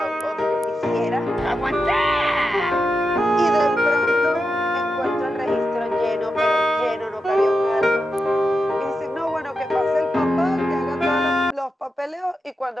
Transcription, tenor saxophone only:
0.00 0.55 D#4 medium
1.73 2.48 D4 medium
2.53 2.62 G4 medium
2.60 3.19 F4 loud
3.18 3.75 G#4 loud
3.76 4.02 A#4 loud
4.07 4.32 A#4 loud
4.34 5.17 F4 medium
6.37 6.91 D#4 loud
7.25 7.78 G4 loud
7.83 7.96 A#4 loud
8.13 8.95 G4 medium
11.01 11.51 F4 loud

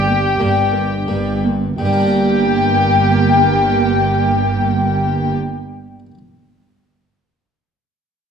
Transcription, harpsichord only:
0.00 0.30 G2 medium
0.00 1.73 A#3 soft
0.00 1.73 D4 soft
0.41 0.98 G2 medium
1.08 1.67 G2 medium
1.78 5.99 G2 medium
1.85 6.06 G3 medium
1.93 6.11 A#3 medium
1.99 6.14 D4 medium
2.06 6.18 A#4 medium

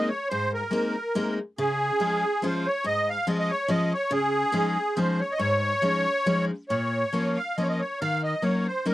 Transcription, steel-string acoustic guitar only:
0.31 0.62 G#2 medium
0.71 0.94 G#3 medium
0.71 0.94 A#3 soft
0.71 0.94 C4 soft
0.71 0.95 D#4 medium
1.15 1.38 G#3 medium
1.15 1.38 A#3 medium
1.15 1.38 C4 soft
1.15 1.38 D#4 medium
1.58 1.90 C#3 medium
2.00 2.23 F3 medium
2.00 2.23 G#3 soft
2.00 2.23 C#4 soft
2.00 2.23 F4 medium
2.42 2.65 F3 medium
2.42 2.65 G#3 soft
2.42 2.65 C#4 soft
2.42 2.66 F4 medium
2.84 3.17 G#2 medium
3.27 3.50 F3 medium
3.27 3.50 G#3 soft
3.27 3.50 C#4 soft
3.27 3.50 F4 medium
3.68 3.92 F3 medium
3.68 3.92 G#3 medium
3.68 3.92 C#4 soft
3.68 3.92 F4 medium
4.11 4.43 C#3 medium
4.52 4.76 F3 medium
4.52 4.77 G#3 medium
4.52 4.77 C#4 medium
4.52 4.77 D#4 medium
4.97 5.20 F3 medium
4.97 5.20 G#3 soft
4.97 5.20 C#4 soft
4.97 5.21 D#4 medium
5.39 5.72 G#2 medium
5.82 6.06 F3 medium
5.82 6.06 G#3 soft
5.82 6.06 C#4 soft
5.82 6.06 D#4 soft
6.26 6.50 F3 medium
6.26 6.50 G#3 medium
6.26 6.50 C#4 soft
6.26 6.50 D#4 medium
6.70 7.03 A#2 medium
7.13 7.36 F3 soft
7.13 7.37 A#3 medium
7.13 7.37 C#4 soft
7.13 7.37 F4 medium
7.58 7.81 F3 medium
7.58 7.81 A#3 medium
7.58 7.80 C#4 medium
7.58 7.81 F4 soft
8.02 8.33 D#3 medium
8.42 8.66 F#3 medium
8.42 8.66 A#3 soft
8.42 8.66 C#4 medium
8.42 8.66 D#4 medium
8.86 8.93 F#3 medium
8.86 8.93 A#3 medium
8.86 8.93 C#4 soft
8.86 8.93 D#4 medium

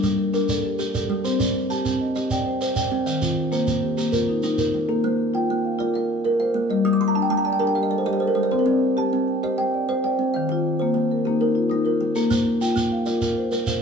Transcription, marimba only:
0.00 0.19 D4 medium
0.18 0.64 A#4 medium
0.34 0.64 D4 medium
0.50 0.93 A4 medium
0.65 0.78 G4 medium
0.80 1.10 G4 medium
0.94 1.40 A4 medium
1.25 1.55 C4 medium
1.39 1.85 D5 medium
1.70 2.01 G4 medium
2.01 2.46 D#5 medium
2.16 2.46 G4 medium
2.31 2.74 D5 medium
2.46 2.60 C5 medium
2.61 2.92 C5 medium
2.75 3.22 D5 medium
3.06 3.37 D#3 medium
3.22 3.67 F4 medium
3.52 3.83 A#3 medium
3.83 4.28 G4 medium
3.97 4.28 A#3 medium
4.13 4.59 F4 medium
4.29 4.42 D#4 medium
4.43 4.74 D#4 medium
4.89 5.19 A#3 medium
5.04 5.50 C5 medium
5.34 5.64 F4 medium
5.65 6.10 F5 soft
5.79 6.10 F4 medium
5.79 5.93 A#4 medium
5.94 6.23 A#4 medium
6.25 6.55 A#4 medium
6.40 6.86 C5 medium
6.70 7.01 G3 medium
7.15 7.46 D4 medium
7.46 7.92 D5 medium
7.60 7.91 D4 medium
7.60 7.75 G4 medium
7.76 8.05 G4 medium
7.91 8.21 A4 medium
8.06 8.37 G4 medium
8.22 8.68 A4 medium
8.52 8.82 C4 medium
8.67 9.13 D5 medium
8.97 9.28 G4 medium
9.28 9.73 G5 medium
9.43 9.74 G4 medium
9.43 9.57 C5 medium
9.59 9.88 C5 medium
9.74 10.04 D5 medium
9.89 10.19 C5 medium
10.05 10.50 D5 medium
10.36 10.66 D#3 medium
10.52 10.96 F4 medium
10.82 11.11 A#3 medium
11.11 11.56 A#4 medium
11.27 11.56 A#3 medium
11.27 11.39 D#4 medium
11.40 11.69 D#4 medium
11.55 11.84 F4 medium
11.70 12.01 D#4 medium
11.85 12.31 F4 medium
12.16 12.46 A#3 medium
12.31 12.76 C5 medium
12.61 12.92 F4 medium
12.92 13.37 F5 medium
13.07 13.37 F4 medium
13.07 13.21 A#4 medium
13.23 13.52 A#4 medium
13.37 13.66 C5 medium
13.53 13.81 A#4 medium
13.67 13.81 C5 medium

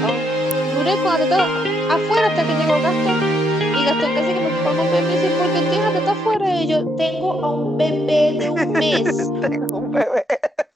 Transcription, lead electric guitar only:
0.09 1.43 C5 loud
1.39 1.63 A#4 medium
1.65 2.19 G#4 loud
2.17 2.69 D#5 loud
2.69 3.06 C5 loud
3.09 3.21 A#4 medium
3.22 3.58 G4 loud
3.61 3.74 G#4 medium
3.74 4.00 A#4 medium
4.00 6.05 C5 loud
6.35 6.59 F4 medium
6.61 6.88 F4 medium
6.87 7.41 C5 loud
7.39 7.65 A#4 medium
7.65 7.91 G#4 medium
7.91 8.40 G4 medium
8.43 8.70 F4 medium
8.70 8.95 G#4 medium
8.96 9.23 G4 medium
9.22 9.48 F4 medium
9.48 10.02 D4 medium

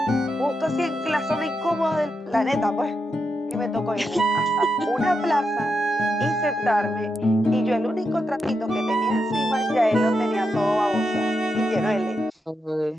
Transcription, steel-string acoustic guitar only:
0.07 0.63 A2 medium
0.07 1.07 G3 medium
0.07 0.68 C4 medium
0.07 1.29 G4 medium
0.67 1.24 E3 medium
0.67 2.31 C4 medium
1.09 1.69 G3 medium
1.30 1.87 E2 medium
1.30 2.50 G4 medium
1.71 2.53 G3 medium
1.91 2.48 E3 medium
2.33 2.50 C4 medium
2.52 3.09 E2 medium
2.52 3.53 G#3 medium
2.52 3.13 D4 medium
2.52 3.75 G#4 medium
3.13 3.70 E3 medium
3.13 4.76 D4 medium
3.53 4.15 G#3 medium
3.75 4.32 B2 medium
3.75 4.96 G#4 medium
4.16 4.96 G#3 medium
4.37 4.94 E3 medium
4.78 4.96 D4 medium
4.98 5.55 E2 medium
4.98 5.98 G#3 medium
4.98 5.58 D4 medium
4.98 6.21 G#4 medium
5.59 6.17 E3 medium
5.59 7.42 D4 medium
5.99 6.61 G#3 medium
6.21 6.78 B2 medium
6.21 7.42 G#4 medium
6.62 7.42 G#3 medium
6.82 7.22 G#2 medium
7.22 7.44 A2 medium
7.44 8.02 B2 medium
7.44 8.46 A3 medium
7.44 8.06 D#4 medium
7.44 8.69 F#4 medium
8.05 8.63 D#3 medium
8.05 9.68 D#4 medium
8.46 9.08 A3 medium
8.68 9.25 F#2 medium
8.68 9.89 F#4 medium
9.10 9.89 A3 medium
9.30 9.87 D#3 medium
9.70 9.88 D#4 medium
9.91 10.48 B2 medium
9.91 10.92 A3 medium
9.91 10.53 D#4 medium
9.91 12.30 F#4 medium
10.53 11.10 D#3 medium
10.53 11.13 D#4 medium
10.93 11.53 A3 medium
11.14 11.71 F#2 medium
11.14 12.15 D#4 medium
11.55 12.30 A3 medium
11.75 12.30 D#3 medium
12.17 12.30 D#4 medium

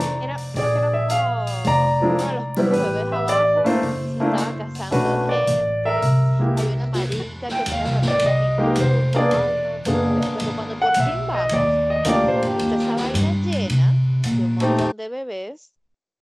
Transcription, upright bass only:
0.00 0.50 F1 medium
0.54 1.60 A#1 medium
1.65 2.70 F1 medium
2.74 3.62 A1 medium
3.65 muted upright bass stroke soft
3.82 4.88 F#1 medium
4.92 5.43 B1 medium
5.47 5.99 A1 medium
6.02 7.08 C2 medium
7.12 7.47 F2 medium
7.49 muted upright bass stroke soft
7.66 7.84 D#2 medium
7.84 8.02 C2 medium
8.03 8.20 G#1 medium
8.21 8.75 C2 medium
8.77 9.30 F1 medium
9.32 9.85 E1 medium
9.86 10.21 F#1 medium
10.41 10.94 G#1 medium
10.96 11.49 B1 medium
11.51 12.04 D#2 medium
12.05 12.25 D2 medium
12.23 12.42 A#1 medium
12.42 12.59 G1 medium
12.61 13.13 D#2 medium
13.14 13.68 G2 medium
13.70 14.23 C3 medium
14.24 14.78 A#2 medium
14.79 14.93 F2 medium

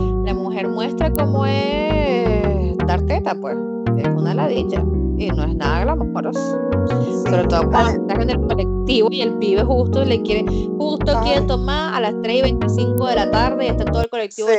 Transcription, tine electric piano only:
0.00 0.61 F#3 medium
0.00 0.29 F#4 loud
0.29 0.65 A#3 medium
0.29 0.77 B3 medium
0.29 0.77 F#4 medium
0.64 1.33 A#3 medium
0.64 1.38 A#4 loud
1.35 2.04 G#3 medium
1.35 2.09 G#4 loud
2.07 2.58 F#3 medium
2.07 2.57 F#4 medium
2.79 3.47 G3 medium
2.79 3.52 G4 medium
3.50 4.19 A#3 medium
3.50 4.18 A#4 loud
3.86 4.22 G3 medium
3.86 4.90 C#4 medium
3.86 4.90 F4 medium
4.21 4.56 G3 medium
4.21 4.58 G4 medium
4.57 4.92 F#3 medium
4.57 5.25 F#4 medium
4.93 5.41 F#3 medium
4.93 5.41 B3 medium
4.93 5.41 D4 medium
4.93 5.41 E4 medium
5.64 6.00 A#3 medium
5.64 6.38 A#4 loud
6.01 6.48 F3 medium
6.01 6.48 A#3 soft
6.01 6.37 C#4 medium
6.01 6.49 D#4 medium
6.35 6.54 C#4 medium
6.35 6.54 C#5 loud
6.53 6.71 B3 medium
6.53 6.72 B4 medium
6.71 7.06 A#3 medium
6.71 7.08 A#4 loud
7.07 7.25 F#3 medium
7.07 7.26 F#4 medium
7.25 7.43 A#3 medium
7.25 7.44 A#4 medium
7.43 7.61 G#3 medium
7.43 7.61 G#4 medium
7.61 8.12 F#3 medium
7.61 8.11 F#4 medium
7.79 8.12 A#3 soft
7.79 8.12 C#4 soft
7.79 8.12 D#4 medium
7.79 8.11 F4 medium
8.43 8.50 G#4 medium
8.50 9.19 F#3 medium
8.50 9.24 F#4 medium
8.86 9.92 G#3 medium
8.86 9.22 A#3 medium
8.86 9.93 D#4 medium
9.21 9.90 A#3 medium
9.21 9.89 A#4 loud
9.93 10.27 G#3 medium
9.93 10.26 A#3 soft
9.93 10.26 D#4 medium
9.93 10.30 G#4 loud
10.28 10.97 F#3 medium
10.28 10.96 F#4 medium
11.28 11.36 F4 medium
11.35 12.04 F#3 medium
11.35 12.09 F#4 medium
12.07 12.42 A#3 medium
12.07 12.81 A#4 medium
12.43 12.91 A#3 medium
12.43 12.79 B3 medium
12.43 12.91 F#4 medium
12.78 13.07 B3 medium
12.78 13.08 B4 loud
13.07 13.14 D5 medium
13.14 13.83 D#4 medium
13.14 13.82 D#5 loud

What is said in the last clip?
La mujer muestra cómo es dar teta, pues. Es una ladilla y no es nada glamoroso. Sobre todo cuando estás en el colectivo y el pibe justo le quiere, justo quiere tomar a las 3 y 25 de la tarde y está todo el colectivo Sí.